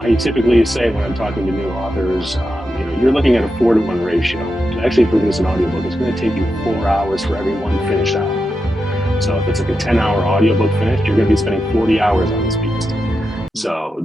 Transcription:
Already playing: C2 C4 E4 G4 E5
0.10 E4 C5 G5, taiko
0.24 C4 G4 E5
0.38 E4 C5 G5
0.52 C4 G4 E5, taiko
0.65 D4 E4 C5 G5
0.80 C4 G4 E5
0.93 C4 E4 C5 G5, taiko
1.07 C4 G4 E5
1.21 E4 C5 G5
1.35 C4 G4 E5
1.49 E4 C5 G5
1.63 C4 G4 E5
1.77 E4 C5 G5
1.91 C4 G4 E5, taiko
2.05 D4 E4 C5 G5
2.20 C4 G4 E5
2.34 E4 C5 G5, taiko
2.48 C4 G4 E5
2.62 C4 E4 C5 G5
2.76 C4 G4 E5, taiko
2.90 E4 C5 G5
3.04 C4 G4 E5
3.18 F1 F2 A3 A4 C5 A5, taiko
3.32 C4 A4 F5
3.46 A3 C5 A5
3.61 C4 A4 F5
3.75 A3 F4 C5 A5
3.88 C4 A4 F5
4.02 A3 C5 A5
4.15 C4 A4 F5, taiko
4.29 A3 F4 C5 A5
4.43 C4 A4 F5
4.57 A3 C5 A5, taiko
4.72 C4 A4 F5
4.85 A3 C5 A5
5.00 C4 A4 F5, taiko
5.14 A3 D4 C5 A5
5.27 C4 A4 F5
5.41 A3 C4 C5 A5, taiko
5.56 C4 A4 F5
5.69 A3 C5 A5
5.83 C4 A4 F5
5.97 A3 C5 A5
6.12 C4 A4 F5
6.26 A3 E4 C5 A5
6.40 C4 A4 F5, taiko
6.53 A3 D4 C5 A5
6.68 C4 A4 F5
6.82 A3 C5 A5, taiko
6.96 C4 A4 F5
7.09 A3 C4 C5 A5
7.23 C4 A4 F5, taiko
7.37 A3 C5 A5
7.51 C4 A4 F5
7.65 G1 G2 B3 G4 B4 G5, taiko
7.80 G3 G4 D5
7.93 B3 B4 G5
8.07 G3 G4 D5
8.20 B3 B4 G5
8.36 G3 G4 D5
8.49 B3 A4 B4 G5
8.63 G3 G4 D5, taiko
8.77 B3 B4 G5
8.91 G3 G4 D5
9.05 B3 B4 G5, taiko
9.18 G3 G4 D5
9.32 B3 B4 G5
9.47 G3 G4 D5, taiko
9.60 B3 B4 C5 G5
9.75 G3 G4 D5
9.89 B3 B4 G5, taiko
10.02 G3 G4 D5
10.17 B3 B4 G5
10.30 G3 G4 D5
10.43 B3 B4 G5
10.58 G3 G4 D5
10.72 B3 A4 B4 G5
10.85 G3 G4 D5, taiko
10.99 B3 G4 B4 G5
11.13 G3 G4 D5
11.27 B3 B4 G5, taiko
11.40 G3 G4 D5
11.54 B3 B4 G5
11.68 G3 G4 D5, taiko
11.81 B3 B4 G5
11.96 G3 G4 D5
12.10 A1 A2 A3 E4 C5 C6, taiko
12.19 A2
12.24 A2 E3 A4 A5
12.33 A2
12.38 A2 A3 C5 C6
12.48 A2 E3 A4
12.53 A2 A5
12.63 A2 A3 C4 C5 C6
12.71 A2
12.77 A2 E3 A4 A5
12.86 A2
12.93 A2 A3 C5 C6
13.00 A2
13.07 A2 E3 A4 A5, taiko
13.16 A2
13.22 A2 A3 C4 C5 C6
13.30 A2
13.36 A2 E3 A4 A5

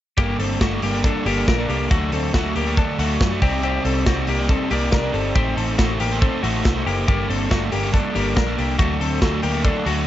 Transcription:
0.17 G1 G3 A#3 D4 G4 A4, kick, closed hi-hat
0.39 G1 C4 A4, open hi-hat
0.61 G1 G3 A3 A#3 D4 F#4 A4, kick, snare, closed hi-hat
0.82 G1 A#3 G4, open hi-hat
0.93 G3 A#3 D4 A4
1.04 D4 A4, kick, closed hi-hat
1.25 G1 G3 A#3 D4 G4 A4, open hi-hat
1.48 A#1 D4 A#4, kick, snare
1.58 A#3 D4 A4
1.69 C2 A#3 G4, open hi-hat
1.90 D2 F#3 A3 D4 F#4 A4, kick, closed hi-hat
2.12 D2 C4 A4, open hi-hat
2.34 D2 D3 F#3 A3 D4 F#4 A4, kick, snare
2.56 D2 A#3 G4, open hi-hat
2.66 D3 F#3 A3 D4 A4
2.77 D4 A4, kick, closed hi-hat
2.98 D2 F#3 A3 D4 F#4 A4, open hi-hat
3.21 F#2, kick, snare
3.31 A3 D4 A4
3.41 C2 C3 G3 C4 D#4 G4 D5, kick, open hi-hat
3.63 C4 G4, closed hi-hat
3.85 C2 C4 A4, open hi-hat
4.06 C2 C3 G3 C4 D#4 F#4 G4 D5, kick, snare, closed hi-hat
4.27 C2 A#3 G4, open hi-hat
4.38 C3 G3 C4 D#4 G4 D5
4.49 C4 A4, kick, closed hi-hat
4.71 C2 A#3 C4 D#4 G4 D5, open hi-hat
4.92 C2 D4 A#4, kick, snare
5.03 C4 D#4 G4 D5
5.14 G1 C4 A4, open hi-hat
5.35 A1 A3 C4 D#4 G4 A4 C5, kick, closed hi-hat
5.57 A1 C4 A4, open hi-hat
5.78 A1 A3 D#4 F#4 A4 C5, kick, snare, closed hi-hat
6.00 A1 A#3 G4, open hi-hat
6.11 A3 D#4 A4 C5
6.21 C4 A4, kick, closed hi-hat
6.43 A1 A3 D#4 F#4 A4 C5, open hi-hat
6.65 C2, kick, snare, closed hi-hat
6.75 D#4 A4 C5
6.86 F#1 A#3 G4, open hi-hat
7.07 G1 G3 A#3 D4 G4 A4, kick, closed hi-hat
7.29 G1 C4 A4, open hi-hat
7.50 G1 G3 A3 A#3 D4 F#4 A4, kick, snare, closed hi-hat
7.72 G1 A#3 G4, open hi-hat
7.82 G3 A#3 D4 A4
7.93 D4 A4, kick, closed hi-hat
8.14 G1 G3 A#3 D4 G4 A4, open hi-hat
8.36 A#1 D4 A#4, kick, snare, closed hi-hat
8.47 A#3 D4 A4
8.58 C2 A#3 G4, open hi-hat
8.79 D2 F#3 A3 D4 F#4 A4, kick, closed hi-hat
9.00 D2 C4 A4, open hi-hat
9.21 D2 D3 F#3 A3 D4 F#4 A4, kick, snare, closed hi-hat
9.43 D2 A#3 G4, open hi-hat
9.54 D3 F#3 A3 D4 A4
9.65 D4 A4, kick, closed hi-hat
9.85 D2 F#3 A3 D4 F#4 A4, open hi-hat

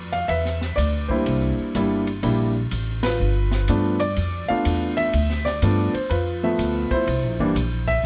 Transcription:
Already playing: F2 D5
0.12 F5, ride
0.28 E2 B4 E5, ride
0.45 snare
0.61 snare
0.76 D2 D5, hi-hat pedal, ride
1.08 G3 A#3 D4 E4 C5, kick
1.26 C2, ride
1.58 muted upright bass stroke
1.75 G1 G3 A#3 D4 E4, hi-hat pedal, ride
2.07 ride
2.23 A#1 G3 A#3 D4 E4, ride
2.71 A1, hi-hat pedal, ride
3.03 F4 B4, snare, ride
3.20 G1
3.52 snare
3.68 G2 F3 A3 B3 D4, hi-hat pedal, ride
4.00 D5, ride
4.16 F2, ride
4.48 A3 B3 D4 F4 F5, muted upright bass stroke
4.65 E2, hi-hat pedal, ride
4.97 E5, ride
5.13 D2, ride
5.30 snare
5.45 D5, snare
5.62 G2 F3 A3 B3 D4, hi-hat pedal, ride
5.94 C5, muted upright bass stroke, ride
6.10 F2 F4 B4, ride
6.43 F3 A3 B3 E5
6.58 D2, hi-hat pedal, ride
6.91 E4 C5, muted upright bass stroke, kick, ride
7.07 C2, ride
7.23 A#1
7.39 G1 E3 G3 A#3 D4
7.55 A#1, hi-hat pedal, ride
7.88 E5, kick, ride

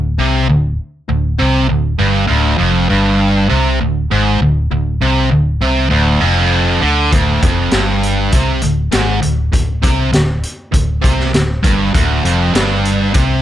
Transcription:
Already playing: D1 D2
0.19 C2 C3
0.49 D1 D2
1.09 D1 D2
1.39 C2 C3
1.69 D1 D2
1.99 G1 G2
2.27 D1 D2
2.58 F1 F2
2.89 G1 G2
3.50 C2 C3
3.81 D1 D2
4.11 G#1 G#2
4.41 D1 D2
4.71 D1 D2
5.01 C2 C3
5.32 D1 D2
5.61 C2 C3
5.90 D1 D2
6.21 F1 F2
6.81 D2 D3
7.12 D1 D2, kick, closed hi-hat
7.43 F1 F2, kick, closed hi-hat
7.71 G1 G2, snare, closed hi-hat
8.03 closed hi-hat
8.32 C2 C3, kick, closed hi-hat
8.62 D1 D2, closed hi-hat
8.91 G#1 G#2, snare, closed hi-hat
9.22 D1 D2, closed hi-hat
9.53 D1 D2, kick, closed hi-hat
9.82 C2 C3, kick, closed hi-hat
10.13 D1 D2, snare, closed hi-hat
10.43 closed hi-hat
10.72 D1 D2, kick, closed hi-hat
11.02 C2 C3, kick, closed hi-hat
11.20 snare
11.33 D1 D2, snare, closed hi-hat
11.63 G1 G2, kick, closed hi-hat
11.94 D1 D2, kick, closed hi-hat
12.24 F1 F2, closed hi-hat
12.54 G1 G2, snare, closed hi-hat
12.85 closed hi-hat
13.14 C2 C3, kick, closed hi-hat

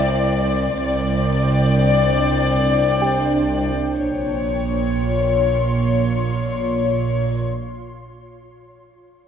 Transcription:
Already playing: C2 E4 C5 D5 E5 G5
0.84 C2 D4 C5 D5 G5
3.02 G4 G5
3.96 A#1 A#2 F4 C#5 C6

